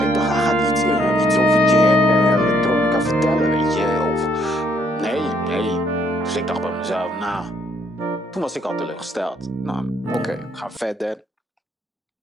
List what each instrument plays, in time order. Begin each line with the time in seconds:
Already playing: tuba D2, trombone A#3, french horn D4, trumpet F4, cornet G5
0.29 trombone A#3, trumpet F4, french horn F4, cornet F5
0.64 french horn D4
0.98 tuba C2, trombone A3, trumpet D#4, french horn D#4, cornet D#5
2.35 tuba A#1, trombone A#3, trumpet F4, french horn F4, cornet D5
2.71 french horn D4
3.04 tuba D#2, trombone A#3, trumpet D#4, french horn D#4, cornet C5
3.39 cornet A#4
3.73 french horn F4, cornet A4
4.09 french horn G4
4.43 trombone A#3, trumpet D#4, cornet G4
4.78 trumpet D4
5.13 tuba F2, trombone A3, trumpet C4, cornet G4, french horn A4
5.85 trombone A3, trumpet D4, cornet F4
6.21 trumpet C4
6.57 trumpet D4
6.94 trumpet D#4
7.29 tuba A#1
7.99 trombone F3, french horn D4, trumpet A#4, cornet D5
8.68 trombone F3, french horn D4, trumpet A#4, cornet D5
9.37 tuba C2
10.06 trombone D#3, french horn C4, trumpet A4, cornet D#5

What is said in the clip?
Ik dacht, hij gaat iets, eh, iets over J eh, Electronica vertellen, weet je. Over... Nee, nee. Dus ik dacht bij mezelf, nou, toen was ik al teleurgesteld. Nou, oké, Ja. ik ga verder.